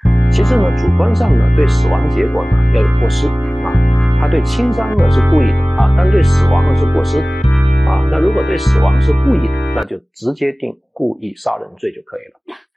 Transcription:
<<
  \new Staff \with { instrumentName = "Tonewheel organ" } { \time 12/8 \key bes \major \tempo 4. = 49 <c' d' f' aes'>1. | <c' ees' g' a'>2. <d' e' g' bes'>2. | }
  \new Staff \with { instrumentName = "Fingered electric bass" } { \clef bass \time 12/8 \key bes \major bes,,4 f,8 bes,,4. bes,,4. bes,,4. | f,,4 c,8 f,,4. c,4. c,4. | }
>>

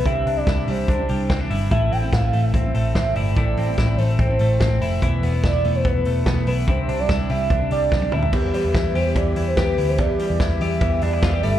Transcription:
<<
  \new Staff \with { instrumentName = "Soft synth lead" } { \time 4/4 \key e \phrygian \tempo 4 = 145 e''8. d''8. c''4. r4 | e''8 g''8 f''8. e''4~ e''16 e''8 d''8~ | d''4. c''8 c''4. r8 | r4 d''8. c''16 b'4. b'8 |
c''8. d''8. e''4 d''4 e''8~ | e''8 b'4 c''8 d''8. c''16 b'8. c''16 | d''4. e''8 e''8 d''4 e''8 | }
  \new Staff \with { instrumentName = "Vibraphone" } { \time 4/4 \key e \phrygian r1 | r1 | r1 | r1 |
r1 | g'1~ | g'2.~ g'8 a'8 | }
  \new Staff \with { instrumentName = "Clean electric guitar" } { \time 4/4 \key e \phrygian <c e'>8 d'8 e'8 g8 d'8 g8 c'16 d'16 e'8 | <a, e'>8 c'4 a8 c'8 a8 c'8 e'8 | <a, e'>8 c'8 e'8 a8 c'8 a8 c'8 e'8 | <e, e'>8 b8 e'8 a8 b8 a8 b8 e'8 |
<c e'>8 d'8 e'8 g8 d'8 g8 d'8 e'8 | e,8 g8 e'8 g'8 e8 e'8 g'8 e'8 | e,8 g8 e'8 g'8 e8 d'16 e'16 f'16 g'16 g8 | }
  \new Staff \with { instrumentName = "Steel-string acoustic guitar" } { \time 4/4 \key e \phrygian <c e g d' e'>8. <g d' e'>8. <e g d' e'>8. <g d' e'>8. <e g d' e'>8 <e g d' e'>8 | <a, e a c' e'>8. <a c' e'>8. <e a c' e'>8. <a c' e'>8. <e a c' e'>8 <e a c' e'>8 | <a, e a c' e'>8. <a c' e'>8. <e a c' e'>8. <a c' e'>8. <e a c' e'>8 <e a c' e'>8 | <e a b e'>8. <a b e'>8. <e a b e'>8. <a b e'>8. <e a b e'>8 <e a b e'>8 |
<c e g d' e'>8. <g d' e'>8. <e g d' e'>8. <g d' e'>8. <e g d' e'>8 <e g d' e'>8 | <e b e' g'>8 <e b e' g'>4 <e b e' g'>4 <e b e' g'>8 <e b e' g'>8 <e b e' g'>8 | <e b e' g'>8 <e b e' g'>4 <e b e' g'>4 <e b e' g'>8 <e b e' g'>8 <a d' g' b'>8 | }
  \new Staff \with { instrumentName = "Picked electric bass" } { \clef bass \time 4/4 \key e \phrygian c,8 c,8 c,8 c,8 c,8 c,8 c,8 g,,8 | a,,8 a,,8 a,,8 a,,8 a,,8 a,,8 a,,8 g,,8 | a,,8 a,,8 a,,8 a,,8 a,,8 a,,8 a,,8 f,,8 | e,,8 e,,8 e,,8 e,,8 e,,8 e,,8 e,,8 b,,8 |
c,8 c,8 c,8 c,8 c,8 c,8 c,8 d,8 | e,8 r16 e,16 e,8 e,8 e,8 e,8 e,8 d,8 | e,8 r16 e,16 e,8 e,8 e,8 e,8 e,8 g,,8 | }
  \new DrumStaff \with { instrumentName = "Drums" } \drummode { \time 4/4 <hh bd>8 hho8 <hh bd sn>8 hho8 <hh bd>8 hho8 <hh bd sn>8 hho8 | <hh bd>8 hho8 <hh bd sn>8 hho8 <hh bd>8 hho8 <hh bd sn>8 hho8 | <hh bd>8 hho8 <hh bd sn>8 hho8 <hh bd>8 hho8 <hh bd sn>8 hho8 | <hh bd>8 hho8 <hh bd sn>8 hho8 <hh bd>8 hho8 <hh bd sn>8 hho8 |
<hh bd>8 hho8 <hh bd sn>8 hho8 <hh bd>8 hho8 <bd sn>16 tommh16 toml16 tomfh16 | <cymc bd>8 hho8 <hhp bd cymr sn>8 hho8 <hhp bd cymr>8 hho8 <hhp bd cymr sn>8 hho8 | <hhp bd cymr>8 hho8 <hhp bd cymr sn>8 hho8 <hhp bd cymr>8 hho8 <hhp bd cymr sn>8 hho8 | }
>>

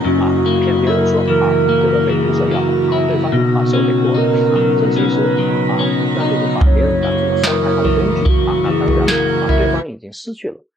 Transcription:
<<
  \new Staff \with { instrumentName = "Glockenspiel" } { \time 4/4 \key fis \mixolydian \tempo 4 = 73 r1 | r1 | r4 dis'''2 gis'''4 | }
  \new Staff \with { instrumentName = "Soft synth lead" } { \time 4/4 \key fis \mixolydian fis'4 ais'8 ais'4 gis'8 fis'8. r16 | fis'4 ais'4 b'4. r8 | cis''4 ais'4 fis'8 gis'8 ais'8. r16 | }
  \new Staff \with { instrumentName = "Tonewheel organ" } { \time 4/4 \key fis \mixolydian << { fis'1~ | fis'1~ | fis'1 | } \\ { <ais e'>1 | <b dis'>1 | <ais e'>1 | } >> }
  \new Staff \with { instrumentName = "Tonewheel organ" } { \clef bass \time 4/4 \key fis \mixolydian cis1~ | cis1 | cis1 | }
  \new Staff \with { instrumentName = "Clean electric guitar" } { \time 4/4 \key fis \mixolydian fis,8 ais8 e'8 e8 ais8 e8 ais8 e'8 | b,8 cis'8 dis'8 fis8 cis'8 fis8 cis'8 dis'8 | fis,8 ais8 e'8 e8 ais8 e8 ais8 e'8 | }
  \new DrumStaff \with { instrumentName = "Drums" } \drummode { \time 4/4 r4 r4 r4 r4 | r4 r4 r4 r4 | <bd tomfh>4 sn8 tomfh8 <bd tomfh>8. tomfh16 sn8 tomfh8 | }
>>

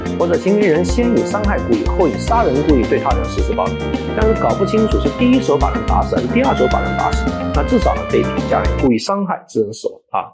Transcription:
<<
  \new Staff \with { instrumentName = "Alto saxophone" } { \time 4/4 \key f \mixolydian \tempo 4 = 108 bes'8~ bes'32 c''32 bes'8. c''4. c''8 c''8 | bes'8. c''8. d''8 bes'4. e''8 | dis''4 c''8 bes'8 gis'4 r8 f''8~ | f''4 ees''8 c''8 d''4 c''8 c''8 | }
  \new Staff \with { instrumentName = "Grand piano" } { \time 4/4 \key f \mixolydian <f bes ees' g'>4 r8. <f bes ees' bes'>4. r8. | <f d' ees' g'>16 r16 <f d' ees' fis' g'>4. r8. <f d' ees' g'>16 r16 <f d' ees' g'>16 <gis c' e' bes'>8~ | <gis c' e' bes'>16 r16 <gis c' e' bes'>4~ <gis c' e' bes'>16 r8 <gis c' e' bes'>8. r16 <gis c' e' bes'>8 r16 | <g d' ees' a'>16 r16 <g d' ees' aes' a'>4. r8. <g d' ees' a'>16 r16 <g d' ees' a'>16 <f bes d' a'>8 | }
  \new Staff \with { instrumentName = "Clean electric guitar" } { \time 4/4 \key f \mixolydian bes16 r16 bes16 r8 c'16 c'16 r8 bes16 bes16 r8. g16 bes16 | ees'16 r8 bes16 r16 c'16 c'16 r8 bes16 bes16 r16 c'16 r8 dis'16 | bes16 r16 bes16 r8 c'16 c'16 r8 bes16 bes16 r8. g16 gis16 | f'16 r8 a16 r16 c'16 c'16 r8 a16 a16 r16 c'16 r8 d'16 | }
  \new Staff \with { instrumentName = "Tine electric piano" } { \clef bass \time 4/4 \key f \mixolydian f,8 r16 f16 r16 f,16 f8 f16 g,16 r16 f,16 r16 f16 r16 bes,,16 | ees,8. g,16 a,8 g,8 r8 d,8 ees,8 c,8 | c,8. c16 r16 c,16 c8. r16 c,8 dis,8 des,8 | c,8. ees,16 f,8 ees,8 r8 c,8 d,8 bes,,8 | }
  \new DrumStaff \with { instrumentName = "Drums" } \drummode { \time 4/4 hh16 <hh sn>16 hh16 hh16 sn16 hh16 <hh bd>16 hh16 hh16 hh16 <hh bd>16 hh16 sn16 <hh bd>16 <hho sn>16 hh16 | <cymc bd>8 hh16 <hh bd>16 sn16 <hh sn>16 <hh bd>16 hh16 <hh bd>8 hh16 hh16 sn8 <hh bd sn>16 hh16 | hh8 hh16 <hh bd sn>16 sn16 sn16 hh16 hh16 <hh bd>16 hh16 <hh bd>16 hh16 sn16 hh16 <hh sn>16 hh16 | <hh bd>16 <hh sn>16 hh16 <hh bd sn>16 sn8 <hh bd>16 hh16 <hh bd>16 hh16 hh16 hh16 sn8 <hh bd sn>16 hh16 | }
>>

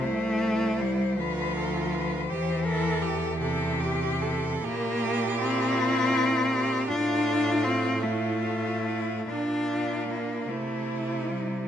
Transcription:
<<
  \new Staff \with { instrumentName = "Cello" } { \time 6/8 \key c \mixolydian \tempo 4. = 52 c''4. b'8 a'8 b'8 | c''8 bes'8 a'8 g'4. | e'2. | f'4. f'4. |
f'4. e'4. | }
  \new Staff \with { instrumentName = "Cello" } { \time 6/8 \key c \mixolydian e'4. f'4. | g'8 a'8 g'8 a'8 g'8 a'8 | g'4. f'8 e'8 g'8 | f'4. e'8 f'8 e'8 |
d'4. e'4. | }
  \new Staff \with { instrumentName = "Cello" } { \time 6/8 \key c \mixolydian a4 g8 f4. | e4. c4. | bes4 c'2 | d'4 c'8 a4. |
d'4 bes8 a4 g8 | }
  \new Staff \with { instrumentName = "Cello" } { \clef bass \time 6/8 \key c \mixolydian c,4. d,4. | e,2. | bes,2. | a,2. |
bes,4. c4. | }
>>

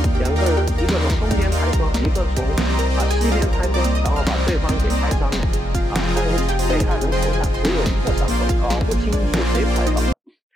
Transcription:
<<
  \new Staff \with { instrumentName = "Synth pluck" } { \time 4/4 \key c \minor \tempo 4 = 142 <d' d''>16 <g' g''>8 <bes' bes''>8 <g' g''>8 <bes' bes''>2 r16 | <bes' bes''>8. r8. <g' g''>4 <bes' bes''>8. <aes' aes''>8 <f' f''>16~ | <f' f''>16 <bes' bes''>8 <d'' d'''>8 <ees'' ees'''>8 <f'' f'''>2 r16 | <aes' aes''>8. r8. <f' f''>4 <aes' aes''>8. <g' g''>8 <ees' ees''>16~ |
<ees' ees''>16 <aes' aes''>8 <c'' c'''>8 <aes' aes''>8 <c'' c'''>2 r16 | <f' f''>8. r8. <d' d''>4 <f' f''>8. <ees' ees''>8 <c' c''>16 | }
  \new Staff \with { instrumentName = "Supersaw synth" } { \time 4/4 \key c \minor <ees' bes' d'' f'' g''>16 r8 <ees' bes' d'' f'' g''>16 r8 <ees' bes' d'' f'' g''>8. <ees' bes' d'' f'' c'''>8 <ees' bes' d'' f'' g''>16 r8 <ees' bes' d'' f'' c'''>8 | <c' c'' d'' ees''>16 r8 <c' c'' d'' ees'' bes''>16 r8 <c' c'' d'' ees'' bes''>8. <c' c'' d'' ees'' bes''>8 <c' c'' d'' ees'' g''>16 r8 <c' c'' d'' ees'' bes''>8 | <c' c'' d'' ees''>16 r8 <c' c'' d'' ees'' bes''>16 r8 <c' c'' d'' ees'' bes''>8. <c' c'' d'' ees'' bes''>8 <c' c'' d'' ees'' g''>16 r8 <c' c'' d'' ees'' bes''>8 | <f f' aes' g''>16 r8 <f f' aes' ees'' g''>16 r8 <f f' aes' ees'' g''>8. <f f' aes' ees'' bes''>8 <f f' aes' ees'' f''>16 r8 <f f' aes' ees'' bes''>8 |
<f f' aes' ees'' g''>16 r8 <f f' aes' ees'' g''>16 r8 <f f' aes' ees'' g''>8. <f f' aes' ees'' bes''>8 <f f' aes' ees'' f''>16 r8 <bes f' c'' d'' c'''>8 | <bes f' c'' d'' aes''>16 r8 <bes f' c'' d'' aes''>16 r8 <bes f' c'' d'' aes''>8. <bes f' c'' d'' c'''>8 <bes f' c'' d'' g''>16 r8 <bes f' c'' d'' c'''>8 | }
  \new Staff \with { instrumentName = "Synth arpeggio sound" } { \time 4/4 \key c \minor bes8 g'8 f'8 bes8 g'8 f'8 bes8 g'8 | g'8 bes8 bes'8 g'8 bes8 bes'8 g'8 bes8 | bes'8 g'8 bes8 bes'8 g'8 c'8 c'8 bes8 | c'8 c''8 aes'8 c'8 c''8 aes'8 c'8 c''8 |
aes'8 c'8 c''8 aes'8 c'8 c''8 aes'8 bes8 | bes'8 aes'8 bes8 bes'8 aes'8 bes8 bes'8 aes'8 | }
  \new Staff \with { instrumentName = "Sub bass" } { \clef bass \time 4/4 \key c \minor ees,1 | c,1~ | c,1 | f,,1~ |
f,,2.~ f,,8 bes,,8~ | bes,,1 | }
  \new DrumStaff \with { instrumentName = "Drums" } \drummode { \time 4/4 <hh bd>8 hh8 hh8 <hh bd>8 <hh sn>8 <hh bd sn>8 <hh bd>16 hh16 hho8 | <hh bd>8 <hh sn>16 bd16 hh8 <hh bd>8 <hh sn>8 hh8 hh16 hh16 hho8 | <hh bd>8 hh8 hh8 <hh bd>8 <hh sn>8 <hh bd sn>8 <hh bd>16 hh16 hho8 | <hh bd>8 <hh sn>16 bd16 hh8 <hh bd>8 <hh sn>8 hh8 hh16 hh16 hho8 |
<hh bd>8 hh8 hh8 <hh bd>8 <hh sn>8 <hh bd sn>8 <hh bd>16 hh16 hho8 | <hh bd>8 <hh sn>16 bd16 hh8 <hh bd>8 <hh sn>8 hh8 hh16 hh16 hho8 | }
>>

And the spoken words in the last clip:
两个人，一个从东边拍砖，一个从啊西边拍砖，然后把对方给拍伤了啊。但是被害人头上只有一个伤口，搞不清楚谁拍倒的。